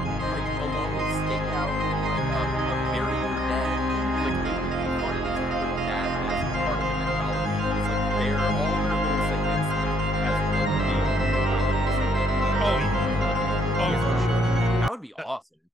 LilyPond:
<<
  \new Staff \with { instrumentName = "Pipe organ" } { \time 4/4 \key aes \major \tempo 4 = 113 << { aes''16 <ees'' c'''>16 aes'16 <ees'' c'''>16 c'''16 <ees'' c'''>16 aes'16 <ees'' c'''>16 aes''16 <ees'' c'''>16 aes'16 <ees'' c'''>16 c'''16 <ees'' c'''>16 aes'16 <ees'' c'''>16 | aes''16 <ees'' aes''>16 aes'16 <ees'' aes''>16 aes''16 <ees'' aes''>16 aes'16 <ees'' aes''>16 aes''16 <ees'' aes''>16 aes'16 <ees'' aes''>16 aes''16 <ees'' aes''>16 aes'16 <ees'' aes''>16 | aes''16 <ees'' f''>16 aes'16 <ees'' f''>16 f''16 <ees'' f''>16 aes'16 <ees'' f''>16 aes''16 <ees'' f''>16 aes'16 <ees'' f''>16 f''16 <ees'' f''>16 aes'16 <ees'' f''>16 | aes''16 <c'' f''>16 aes'16 <c'' f''>16 f''16 <c'' f''>16 aes'16 <c'' f''>16 aes''16 <c'' f''>16 aes'16 <c'' f''>16 f''16 <c'' f''>16 aes'16 <c'' f''>16 |
\key f \minor aes''16 <c'' f''>16 aes'16 <c'' f''>16 f''16 <c'' f''>16 aes'16 <c'' f''>16 aes''16 <c'' f''>16 aes'16 <c'' f''>16 f''16 <c'' f''>16 aes'16 <c'' f''>16 | bes''16 <c'' e''>16 bes'16 <c'' e''>16 e''16 <c'' e''>16 bes'16 <c'' e''>16 bes''16 <c'' e''>16 bes'16 <c'' e''>16 e''16 <c'' e''>16 bes'16 <c'' e''>16 | aes''16 <c'' f''>16 aes'16 <c'' f''>16 f''16 <c'' f''>16 aes'16 <c'' f''>16 ges''16 <des'' ges''>16 ges'16 <des'' ges''>16 ges''16 <des'' ges''>16 ges'16 <des'' ges''>16 | } \\ { \tuplet 3/2 { aes,8 c'8 ees'8 c'8 ees8 ees'8 ees8 c'8 ees'8 c'8 ees8 ees'8 } | \tuplet 3/2 { c8 c'8 ees'8 c'8 aes8 ees'8 c8 c'8 ees'8 c'8 aes8 ees'8 } | \tuplet 3/2 { f,8 c'8 r8 c'8 c8 r8 c8 c'8 r8 c'8 c8 r8 } | \tuplet 3/2 { aes,8 c'8 r8 c'8 aes8 r8 aes,8 c'8 r8 c'8 aes8 r8 } |
\tuplet 3/2 { aes,8 c'8 r8 c'8 aes8 r8 aes,8 c'8 r8 c'8 aes8 r8 } | \tuplet 3/2 { g,8 c'8 r8 c'8 g8 r8 g8 c'8 r8 c'8 g8 r8 } | \tuplet 3/2 { aes,8 c'8 r8 c'8 aes8 r8 bes,8 des'8 r8 des'8 bes8 r8 } | } >> }
  \new Staff \with { instrumentName = "Pipe organ" } { \clef bass \time 4/4 \key aes \major aes,,1 | c,2 c,2 | f,,1 | aes,,2 aes,,2 |
\key f \minor aes,,2 aes,,2 | g,,1 | aes,,2 bes,,2 | }
>>